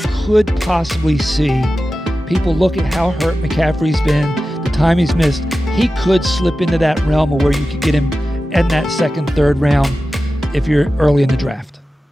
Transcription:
0.04 0.43 D2 loud
0.04 1.19 D3 medium
0.04 2.33 A3 medium
0.04 0.26 C4 medium
0.04 2.33 C4 medium
0.04 0.26 D4 medium
0.04 1.19 F4 medium
0.04 0.26 F4 medium
0.04 0.26 A4 loud
0.04 kick loud
0.47 0.86 C2 medium
0.47 0.69 C4 medium
0.47 0.69 D4 medium
0.47 0.69 F4 medium
0.47 0.69 A4 medium
0.47 kick medium
0.62 snare loud
0.62 clap medium
0.91 1.17 C2 medium
0.91 snare loud
0.91 clap medium
1.19 1.58 A1 loud
1.19 4.62 E3 medium
1.19 1.99 A3 medium
1.19 1.99 C4 medium
1.19 1.99 E4 medium
1.19 4.62 G4 medium
1.19 2.00 G4 loud
1.19 kick medium
1.49 1.62 G4 medium
1.63 1.89 A#1 medium
1.63 1.77 A4 medium
1.77 1.91 C5 medium
1.92 2.33 E5 medium
2.06 2.19 A1 medium
2.06 2.28 A3 medium
2.06 2.28 C4 medium
2.06 2.28 E4 medium
2.06 2.28 G4 medium
2.35 2.74 C2 loud
2.35 2.56 G3 medium
2.35 3.49 G3 medium
2.35 2.57 C4 medium
2.35 3.49 C4 medium
2.35 2.57 E4 medium
2.35 2.57 G4 loud
2.35 kick loud
2.78 3.17 C2 medium
2.78 3.00 G3 medium
2.78 3.00 C4 medium
2.78 3.00 E4 medium
2.78 3.00 G4 medium
2.78 kick loud
2.93 snare loud
2.93 clap medium
3.22 3.47 A#1 medium
3.22 snare loud
3.22 clap medium
3.50 3.76 A1 loud
3.50 4.30 A3 loud
3.50 6.93 A3 medium
3.50 4.30 C4 medium
3.50 9.23 C4 medium
3.50 4.30 E4 medium
3.50 4.30 G4 loud
3.94 4.08 A4 medium
3.94 kick loud
4.08 4.22 C5 medium
4.08 snare medium
4.23 4.64 A4 medium
4.37 4.58 A3 medium
4.37 4.58 C4 medium
4.37 4.58 E4 medium
4.37 4.59 G4 medium
4.65 5.04 D2 loud
4.65 5.80 D3 medium
4.65 4.87 A3 medium
4.65 4.87 C4 medium
4.65 4.87 D4 medium
4.65 5.80 F4 medium
4.65 4.87 F4 loud
4.65 kick loud
5.09 5.48 C2 loud
5.09 5.30 A3 medium
5.09 5.30 C4 medium
5.09 5.31 D4 medium
5.09 5.31 F4 medium
5.09 kick medium
5.23 snare loud
5.23 clap medium
5.52 5.78 C2 medium
5.52 snare loud
5.52 clap medium
5.67 5.81 A4 medium
5.81 6.20 A1 loud
5.81 6.95 E3 medium
5.81 6.61 A3 medium
5.81 6.61 C4 medium
5.81 6.61 E4 medium
5.81 9.24 G4 medium
5.81 5.95 G4 medium
5.81 6.61 G4 loud
5.81 kick medium
5.96 6.23 A4 medium
6.25 6.50 A#1 medium
6.25 6.93 C5 medium
6.68 6.81 A1 medium
6.68 6.89 A3 medium
6.68 6.89 C4 medium
6.68 6.89 E4 medium
6.68 6.89 G4 medium
6.96 7.35 C2 loud
6.96 9.25 E3 medium
6.96 7.18 G3 medium
6.96 8.11 G3 medium
6.96 7.18 C4 medium
6.96 7.18 E4 medium
6.96 7.18 G4 loud
6.96 kick loud
7.40 7.78 C2 medium
7.40 7.61 G3 medium
7.40 7.61 C4 medium
7.40 7.61 E4 medium
7.40 7.62 G4 medium
7.40 kick medium
7.54 cross-stick medium
7.54 snare loud
7.54 clap loud
7.83 8.09 A#1 medium
7.83 snare loud
7.83 clap medium
8.12 8.38 A1 loud
8.12 8.92 A3 loud
8.12 11.53 A3 medium
8.12 8.92 C4 medium
8.12 8.92 E4 medium
8.12 8.92 G4 loud
8.55 8.69 A4 medium
8.55 kick loud
8.70 8.84 C5 medium
8.70 snare medium
8.84 9.25 A4 medium
8.98 9.20 A3 medium
8.98 9.20 C4 medium
8.98 9.20 E4 medium
8.98 9.20 G4 medium
9.27 9.66 D2 loud
9.27 10.42 D3 medium
9.27 9.49 A3 medium
9.27 10.42 C4 medium
9.27 9.49 C4 medium
9.27 9.49 D4 medium
9.27 10.42 F4 medium
9.27 9.49 F4 loud
9.27 kick loud
9.70 10.09 C2 medium
9.70 9.92 A3 medium
9.70 9.92 C4 medium
9.70 9.92 D4 medium
9.70 9.92 F4 medium
9.70 kick loud
9.85 snare loud
9.85 clap medium
10.14 10.40 C2 medium
10.14 snare loud
10.14 clap medium
10.43 10.81 A1 loud
10.43 11.53 E3 medium
10.43 11.22 A3 medium
10.43 11.22 C4 medium
10.43 11.53 C4 medium
10.43 11.23 E4 medium
10.43 11.53 G4 medium
10.43 11.23 G4 loud
10.43 kick medium
10.86 11.12 A#1 medium
11.29 11.42 A1 medium
11.29 11.51 A3 medium
11.29 11.51 C4 medium
11.29 11.51 E4 medium
11.29 11.51 G4 medium

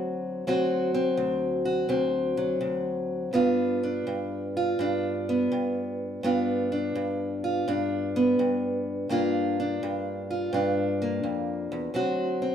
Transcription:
0.00 0.46 D2 medium
0.00 0.46 F#3 medium
0.00 0.44 C4 medium
0.00 0.44 F#4 medium
0.47 1.16 D2 medium
0.47 2.36 F#3 medium
0.47 0.93 C4 medium
0.47 1.64 F#4 medium
0.94 1.88 C4 medium
1.17 1.88 D2 medium
1.65 3.31 F#4 medium
1.89 2.59 D2 medium
1.89 3.31 C4 medium
2.37 3.33 F#3 medium
2.61 3.32 D2 medium
3.33 4.06 G2 medium
3.33 5.26 B3 medium
3.33 3.83 D4 medium
3.33 4.56 F4 medium
3.83 4.80 D4 medium
4.07 4.79 G2 medium
4.57 6.25 F4 medium
4.79 5.51 G2 medium
4.79 6.25 D4 medium
5.29 6.20 B3 medium
5.52 6.23 G2 medium
6.23 6.95 G2 medium
6.23 8.15 B3 medium
6.23 6.71 D4 medium
6.23 7.44 F4 medium
6.72 7.68 D4 medium
6.95 7.67 G2 medium
7.44 9.07 F4 medium
7.68 8.38 G2 medium
7.68 9.11 D4 medium
8.16 9.07 B3 medium
8.39 9.07 G2 medium
9.09 9.81 G2 medium
9.09 11.01 A#3 medium
9.09 9.59 D4 medium
9.09 10.29 F4 medium
9.60 10.54 D4 medium
9.83 10.51 G2 medium
10.31 11.94 F4 medium
10.53 11.23 G2 medium
10.53 11.94 D4 medium
11.02 11.94 A#3 medium
11.23 11.71 F2 medium
11.72 11.93 E2 medium
11.94 12.55 D2 medium
11.94 12.55 F#3 medium
11.94 12.41 C4 medium
11.94 12.55 F#4 medium
12.42 12.55 C4 medium

